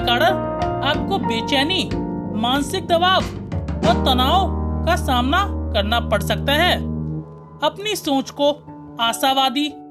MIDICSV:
0, 0, Header, 1, 4, 480
1, 0, Start_track
1, 0, Key_signature, -3, "major"
1, 0, Tempo, 645161
1, 943, Time_signature, 4, 2, 24, 8
1, 6995, End_track
2, 0, Start_track
2, 0, Title_t, "Grand piano"
2, 0, Program_c, 0, 0
2, 0, Control_c, 0, 64, 127
2, 0, Note_on_c, 0, 50, 48
2, 0, Note_on_c, 0, 58, 43
2, 0, Note_on_c, 0, 60, 52
2, 0, Note_on_c, 0, 62, 52
2, 0, Note_on_c, 0, 65, 72
2, 0, Note_on_c, 0, 72, 80
2, 0, Note_on_c, 0, 74, 69
2, 0, Note_on_c, 0, 77, 90
2, 0, Note_on_c, 0, 79, 60
2, 202, Note_on_c, 0, 75, 68
2, 207, Note_off_c, 0, 65, 0
2, 219, Note_off_c, 0, 77, 0
2, 225, Note_on_c, 0, 63, 61
2, 441, Note_on_c, 0, 77, 76
2, 447, Note_off_c, 0, 63, 0
2, 460, Note_off_c, 0, 75, 0
2, 463, Note_on_c, 0, 65, 61
2, 695, Note_on_c, 0, 53, 43
2, 700, Note_off_c, 0, 58, 0
2, 700, Note_on_c, 0, 58, 35
2, 704, Note_off_c, 0, 62, 0
2, 704, Note_on_c, 0, 62, 45
2, 712, Control_c, 0, 64, 0
2, 716, Note_off_c, 0, 50, 0
2, 716, Note_off_c, 0, 74, 0
2, 717, Note_off_c, 0, 79, 0
2, 718, Note_off_c, 0, 72, 0
2, 719, Note_off_c, 0, 60, 0
2, 849, Control_c, 0, 64, 127
2, 913, Note_off_c, 0, 65, 0
2, 918, Note_on_c, 0, 82, 75
2, 943, Note_on_c, 0, 70, 66
2, 946, Note_off_c, 0, 77, 0
2, 1389, Note_off_c, 0, 53, 0
2, 1392, Note_off_c, 0, 58, 0
2, 1394, Note_off_c, 0, 62, 0
2, 1425, Note_on_c, 0, 53, 40
2, 1428, Note_on_c, 0, 58, 38
2, 1429, Note_on_c, 0, 62, 44
2, 1640, Note_off_c, 0, 53, 0
2, 1641, Note_off_c, 0, 58, 0
2, 1642, Note_off_c, 0, 62, 0
2, 2341, Note_off_c, 0, 82, 0
2, 2353, Note_off_c, 0, 70, 0
2, 2844, Note_on_c, 0, 55, 59
2, 2857, Note_on_c, 0, 39, 65
2, 2858, Note_on_c, 0, 63, 54
2, 2873, Control_c, 0, 64, 0
2, 2873, Note_on_c, 0, 70, 68
2, 3001, Control_c, 0, 64, 127
2, 5860, Note_off_c, 0, 55, 0
2, 5867, Note_off_c, 0, 39, 0
2, 5867, Note_off_c, 0, 63, 0
2, 5875, Note_off_c, 0, 70, 0
2, 6655, Control_c, 0, 64, 0
2, 6995, End_track
3, 0, Start_track
3, 0, Title_t, "Analog synth bass"
3, 0, Program_c, 1, 38
3, 0, Note_on_c, 1, 34, 80
3, 192, Note_off_c, 1, 34, 0
3, 218, Note_on_c, 1, 34, 86
3, 671, Note_off_c, 1, 34, 0
3, 699, Note_on_c, 1, 31, 96
3, 1631, Note_off_c, 1, 31, 0
3, 1665, Note_on_c, 1, 31, 76
3, 2114, Note_off_c, 1, 31, 0
3, 2142, Note_on_c, 1, 31, 91
3, 2593, Note_off_c, 1, 31, 0
3, 2621, Note_on_c, 1, 38, 78
3, 2845, Note_off_c, 1, 38, 0
3, 2860, Note_on_c, 1, 39, 89
3, 5348, Note_off_c, 1, 39, 0
3, 6995, End_track
4, 0, Start_track
4, 0, Title_t, "Drums"
4, 460, Note_on_c, 9, 36, 110
4, 534, Note_off_c, 9, 36, 0
4, 699, Note_on_c, 9, 36, 81
4, 774, Note_off_c, 9, 36, 0
4, 1422, Note_on_c, 9, 36, 94
4, 1496, Note_off_c, 9, 36, 0
4, 1901, Note_on_c, 9, 36, 73
4, 1975, Note_off_c, 9, 36, 0
4, 2381, Note_on_c, 9, 36, 91
4, 2383, Note_on_c, 9, 38, 43
4, 2455, Note_off_c, 9, 36, 0
4, 2457, Note_off_c, 9, 38, 0
4, 2499, Note_on_c, 9, 48, 40
4, 2573, Note_off_c, 9, 48, 0
4, 2617, Note_on_c, 9, 45, 68
4, 2691, Note_off_c, 9, 45, 0
4, 2740, Note_on_c, 9, 43, 62
4, 2814, Note_off_c, 9, 43, 0
4, 2859, Note_on_c, 9, 38, 74
4, 2859, Note_on_c, 9, 43, 75
4, 2933, Note_off_c, 9, 38, 0
4, 2933, Note_off_c, 9, 43, 0
4, 6995, End_track
0, 0, End_of_file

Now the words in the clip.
कारण आपको बेचैनी, मानसिक दबाव और तनाव का सामना करना पड़ सकता है। अपनी सोच को आशावादी